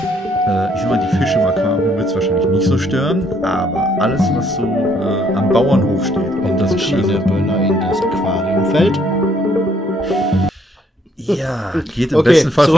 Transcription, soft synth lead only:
\new Staff \with { instrumentName = "Soft synth lead" } { \time 4/4 \key g \minor \tempo 4 = 137 fis''4. e''8 fis''8. e''8. d''8 | bes'2.~ bes'8 r8 | fis''8 g''8 e''8 fis''4~ fis''16 d''8. e''8 | c''4. r2 r8 |
r4. a''16 fis''16 bes''8. e''8. bes''8~ | bes''4. r4 bes'8 fis''4 | }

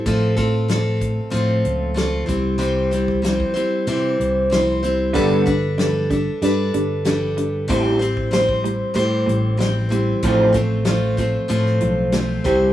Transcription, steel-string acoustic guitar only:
\new Staff \with { instrumentName = "Steel-string acoustic guitar" } { \time 4/4 \key f \lydian \tempo 4 = 94 <a, f a c' f' a'>8 <a c' f' a'>8 <a c' f' a'>4 <a, f a c' f' a'>4 <a c' f' a'>8 <g c' e' c''>8 | <c e g c' e' c''>8 <g c' e' c''>8 <g c' e' c''>8 <g c' e' c''>8 <c e g c' e' c''>4 <g c' e' c''>8 <g c' e' c''>8 | <g d' a' b'>8 <d' a' b'>8 <g d' a' b'>8 <d' a' b'>8 <g d' a' b'>4 <g d' a' b'>4 | <a, e g c' e' c''>8 <g c' e' c''>8 <g c' e' c''>4 <a, e g c' e' c''>4 <g c' e' c''>8 <g c' e' c''>8 |
<a, f a c' f' c''>8 <a c' f' c''>8 <a c' f' c''>8 <a c' f' c''>8 <a, f a c' f' c''>4 <a c' f' c''>8 <g c' e' c''>8 | }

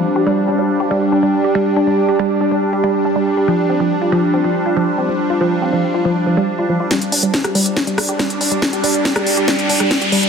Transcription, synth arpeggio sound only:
\new Staff \with { instrumentName = "Synth arpeggio sound" } { \clef bass \time 4/4 \key f \dorian \tempo 4 = 140 r16 g'16 g16 r16 d'16 g16 r16 g'16 g16 r16 d'16 g16 r16 g'16 g16 r16 | d'16 g16 r16 g'16 g16 r16 d'16 g16 r16 g'16 g16 r16 d'16 g16 r16 g'16 | f16 r16 c'16 f16 r16 f'16 f16 r16 c'16 f16 r16 f'16 f16 r16 c'16 f16 | r16 f'16 f16 r16 c'16 f16 r16 f'16 f16 r16 f16 g16 r16 f'16 f16 f'16 |
g16 r16 d'16 g16 r16 g'16 g16 r16 d'16 g16 r16 g'16 g16 r16 d'16 g16 | r16 g'16 g16 r16 d'16 g16 r16 g'16 g16 r16 d'16 g16 r16 g'16 g16 r16 | }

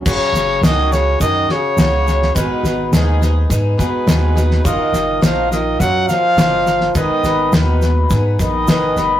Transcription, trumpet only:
\new Staff \with { instrumentName = "Trumpet" } { \time 4/4 \key fis \major \tempo 4 = 104 cis''4 dis''8 cis''8 dis''8 cis''4. | b'4 gis'4 r8 b'4. | dis''4 eis''8 dis''8 fis''8 eis''4. | dis''4 b'4 r8 dis''4. | }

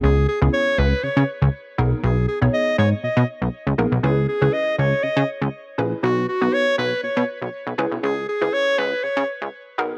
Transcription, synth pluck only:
\new Staff \with { instrumentName = "Synth pluck" } { \time 4/4 \key cis \dorian \tempo 4 = 120 <b cis' e' gis'>8 r16 <b cis' e' gis'>4~ <b cis' e' gis'>16 r4. <b dis' gis' ais'>8~ | <b dis' gis' ais'>8 r16 <b dis' gis' cis''>4~ <b dis' gis' cis''>16 r4. <b dis' gis' ais'>16 r16 | <cis' e' gis' b'>8 r16 <cis' e' gis' b'>4~ <cis' e' gis' b'>16 r4. <cis' e' gis' b'>16 r16 | <b dis' fis' b'>8 r16 <b dis' fis' b'>4~ <b dis' fis' b'>16 r4. <cis' e' gis' b'>8~ |
<cis' e' gis' b'>8 r16 <cis' e' gis' b'>4~ <cis' e' gis' b'>16 r4. <b dis' gis' ais'>8 | }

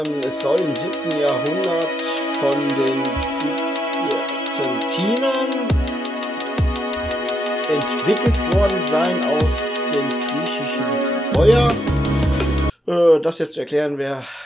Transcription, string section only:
\new Staff \with { instrumentName = "String section" } { \time 4/4 \key cis \minor \tempo 4 = 170 << { dis''1~ | dis''1 | e''1~ | e''1 |
dis''1~ | dis''1~ | dis''1~ | dis''1 |
cis'''1 | } \\ { <cis' e' b'>1~ | <cis' e' b'>1~ | <cis' e' b'>1~ | <cis' e' b'>1 |
<b fis' gis'>1~ | <b fis' gis'>1~ | <b fis' gis'>1~ | <b fis' gis'>1 |
<b dis''>1 | } >> }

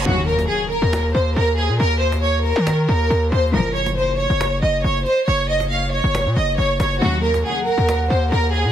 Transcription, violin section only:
\new Staff \with { instrumentName = "Violin section" } { \time 4/4 \key ees \dorian \tempo 4 = 138 ges'8 bes'8 aes'8 bes'4 c''8 bes'8 aes'8 | bes'8 c''8 des''8 bes'4 bes'4 c''8 | bes'8 des''8 c''8 des''4 ees''8 des''8 c''8 | des''8 ees''8 f''8 des''4 ees''8 des''8 des''8 |
ges'8 bes'8 aes'8 bes'4 c''8 bes'8 aes'8 | }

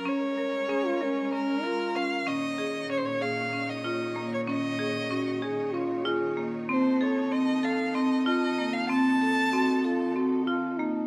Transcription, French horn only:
\new Staff \with { instrumentName = "French horn" } { \time 7/8 \key des \major \tempo 4 = 95 r4 aes'16 f'16 des'4 f'4 | r2. r8 | r4 ges'8 aes'8 f'8 aes'8. r16 | r2. r8 |
r4 ges'8 f'8 ges'8 f'8 ees'8 | }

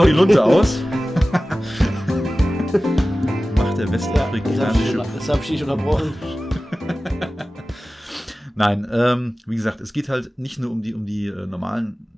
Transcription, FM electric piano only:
\new Staff \with { instrumentName = "FM electric piano" } { \time 4/4 \key a \minor \tempo 4 = 102 << { <f' d''>16 r2. r8. | r1 | r1 | r1 | } \\ { <c' e' g' b'>8 r16 <c' e' g' b'>4~ <c' e' g' b'>16 r4. <c' e' g' c''>16 r16 | <c' d' g' a'>8 r16 <c' d' g' a'>4~ <c' d' g' a'>16 <b d' f' a'>4~ <b d' f' a'>16 r16 <b d' f' g'>16 r16 | <c' e' g' b'>4~ <c' e' g' b'>16 r4 r16 <c' e' g' d''>8. r16 <c' e' g' b'>16 r16 | <c' d' g' a'>4~ <c' d' g' a'>16 r4 r16 <c' d' g' a'>8. r16 <c' d' g' a'>16 r16 | } >> }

